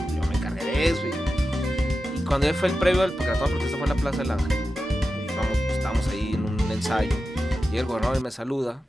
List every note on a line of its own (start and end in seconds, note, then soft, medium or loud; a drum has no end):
0.07 0.28 D#2 medium
0.07 0.53 A#3 medium
0.07 0.53 D4 medium
0.07 0.53 D#4 medium
0.07 0.53 G4 medium
0.07 closed hi-hat medium
0.23 kick medium
0.23 cross-stick medium
0.23 closed hi-hat soft
0.34 0.55 A#1 medium
0.34 kick medium
0.34 cross-stick medium
0.34 closed hi-hat medium
0.49 closed hi-hat soft
0.60 0.94 A#3 medium
0.60 0.94 D4 medium
0.60 0.94 D#4 medium
0.60 0.95 G4 loud
0.60 0.75 A#4 medium
0.60 0.77 A#4 medium
0.60 cross-stick medium
0.60 closed hi-hat medium
0.73 1.12 G2 medium
0.73 1.14 C5 medium
0.73 kick medium
0.73 closed hi-hat soft
0.77 1.15 C5 medium
0.86 kick loud
0.86 cross-stick medium
0.86 closed hi-hat medium
1.02 1.11 A#3 medium
1.02 1.11 D4 medium
1.02 1.11 D#4 medium
1.02 1.11 F4 medium
1.12 1.24 F2 medium
1.12 1.46 A#3 medium
1.12 1.46 C4 medium
1.12 1.46 D#4 medium
1.12 1.46 G4 medium
1.12 1.65 D5 loud
1.12 1.65 D5 medium
1.12 cross-stick medium
1.12 closed hi-hat soft
1.27 kick medium
1.27 cross-stick medium
1.38 1.70 C2 medium
1.38 kick medium
1.38 closed hi-hat medium
1.52 1.95 A#3 medium
1.52 1.95 C4 medium
1.52 1.95 D#4 medium
1.52 1.95 G4 medium
1.52 cross-stick medium
1.63 2.16 C5 medium
1.63 2.17 C5 medium
1.63 closed hi-hat soft
1.78 1.88 C2 medium
1.78 kick medium
1.78 cross-stick medium
1.78 closed hi-hat soft
1.90 kick medium
1.90 closed hi-hat medium
2.03 2.25 A#3 medium
2.03 2.25 C4 medium
2.03 2.26 D#4 medium
2.03 2.26 A#4 medium
2.03 muted fretless electric bass stroke soft
2.03 cross-stick medium
2.03 closed hi-hat soft
2.16 2.28 F2 medium
2.16 closed hi-hat medium
2.30 2.36 A#4 soft
2.30 kick medium
2.30 cross-stick medium
2.30 closed hi-hat soft
2.41 2.74 F2 medium
2.41 2.66 C5 medium
2.41 2.68 C5 medium
2.41 kick medium
2.41 cross-stick medium
2.41 closed hi-hat medium
2.57 closed hi-hat soft
2.67 3.01 A#3 medium
2.67 3.01 C4 medium
2.67 3.01 D#4 medium
2.67 3.01 G4 loud
2.67 3.16 D5 medium
2.67 3.18 D5 medium
2.67 cross-stick medium
2.67 closed hi-hat medium
2.82 3.03 A#2 medium
2.82 kick medium
2.82 closed hi-hat soft
2.94 kick loud
2.94 cross-stick medium
2.94 closed hi-hat medium
3.08 3.18 A#3 medium
3.08 3.19 C4 medium
3.08 3.19 D#4 medium
3.08 3.18 A#4 medium
3.08 closed hi-hat soft
3.19 3.31 D#2 medium
3.19 3.53 A#3 medium
3.19 3.54 C4 medium
3.19 3.54 F4 medium
3.19 3.54 G4 medium
3.19 3.46 D#5 loud
3.19 3.48 D#5 medium
3.19 cross-stick medium
3.19 closed hi-hat soft
3.34 kick medium
3.34 cross-stick medium
3.34 closed hi-hat soft
3.45 3.67 D#2 medium
3.45 3.98 A#4 medium
3.45 3.99 A#4 medium
3.45 kick medium
3.45 closed hi-hat medium
3.60 4.03 A#3 medium
3.60 4.03 C4 medium
3.60 4.03 F4 medium
3.60 4.03 G4 medium
3.60 cross-stick medium
3.60 closed hi-hat soft
3.72 closed hi-hat medium
3.86 4.16 A#1 medium
3.86 kick medium
3.86 cross-stick medium
3.86 closed hi-hat soft
3.98 kick medium
3.98 closed hi-hat medium
4.12 4.24 A#3 medium
4.12 4.25 C4 medium
4.12 4.24 F4 medium
4.12 4.24 A#4 medium
4.12 cross-stick medium
4.12 closed hi-hat soft
4.25 4.45 D#2 medium
4.25 4.69 A#3 medium
4.25 4.69 D4 medium
4.25 4.69 D#4 medium
4.25 4.69 G4 medium
4.25 closed hi-hat medium
4.39 kick medium
4.39 cross-stick medium
4.39 closed hi-hat soft
4.50 4.71 A#1 medium
4.50 4.62 C5 medium
4.50 4.60 C5 medium
4.50 kick medium
4.50 cross-stick medium
4.50 closed hi-hat medium
4.65 closed hi-hat soft
4.76 5.10 A#3 medium
4.76 5.10 D4 medium
4.76 5.10 D#4 medium
4.76 5.10 A4 loud
4.76 5.30 D5 loud
4.76 5.26 D5 medium
4.76 cross-stick medium
4.76 closed hi-hat medium
4.90 5.29 G2 medium
4.90 kick medium
4.90 closed hi-hat soft
5.02 kick loud
5.02 cross-stick medium
5.02 closed hi-hat medium
5.17 5.26 A#3 medium
5.17 5.26 D4 medium
5.17 5.26 D#4 medium
5.17 5.27 A4 medium
5.28 5.40 F2 medium
5.28 5.62 A#3 medium
5.28 5.62 C4 medium
5.28 5.62 D#4 medium
5.28 5.62 G4 medium
5.28 6.32 C5 medium
5.28 6.33 C5 medium
5.28 cross-stick medium
5.28 closed hi-hat medium
5.43 kick medium
5.43 cross-stick medium
5.54 5.86 C2 medium
5.54 kick medium
5.54 closed hi-hat medium
5.69 6.11 A#3 medium
5.69 6.12 C4 medium
5.69 6.12 D#4 medium
5.69 6.12 G4 medium
5.69 cross-stick medium
5.81 closed hi-hat medium
5.95 6.04 C2 medium
5.95 kick medium
5.95 cross-stick medium
5.95 closed hi-hat soft
6.06 kick medium
6.06 snare soft
6.21 6.43 A#3 medium
6.21 6.43 C4 medium
6.21 6.43 D#4 medium
6.21 6.43 F4 medium
6.21 muted fretless electric bass stroke soft
6.21 kick soft
6.32 6.43 F2 medium
6.32 mid tom medium
6.47 floor tom medium
6.59 6.91 F2 medium
6.59 6.71 A4 medium
6.59 kick medium
6.59 cross-stick medium
6.59 crash medium
6.74 closed hi-hat soft
6.84 7.18 A#3 medium
6.84 7.18 C4 medium
6.84 7.18 D#4 medium
6.84 7.18 G4 medium
6.84 7.37 A#4 medium
6.84 cross-stick medium
6.84 closed hi-hat medium
6.99 7.19 A#2 medium
6.99 kick medium
7.11 kick loud
7.11 cross-stick medium
7.11 closed hi-hat medium
7.26 7.35 A#3 medium
7.26 7.35 C4 medium
7.26 7.35 D#4 medium
7.26 7.35 G4 medium
7.26 closed hi-hat soft
7.36 7.47 D#2 medium
7.36 7.69 A#3 medium
7.36 7.69 C4 medium
7.36 7.70 F4 medium
7.36 7.70 G4 medium
7.36 7.58 C5 medium
7.36 cross-stick medium
7.36 closed hi-hat medium
7.51 kick medium
7.51 cross-stick medium
7.57 7.64 A4 soft
7.63 7.83 D#2 medium
7.63 8.14 G4 medium
7.63 kick medium
7.63 closed hi-hat medium
7.77 8.19 A#3 medium
7.77 8.19 C4 medium
7.77 8.19 F4 medium
7.77 8.19 G4 medium
7.77 cross-stick medium
7.89 closed hi-hat soft
8.03 8.21 A#1 medium
8.03 kick medium
8.03 cross-stick medium
8.03 closed hi-hat soft
8.15 kick loud
8.15 closed hi-hat medium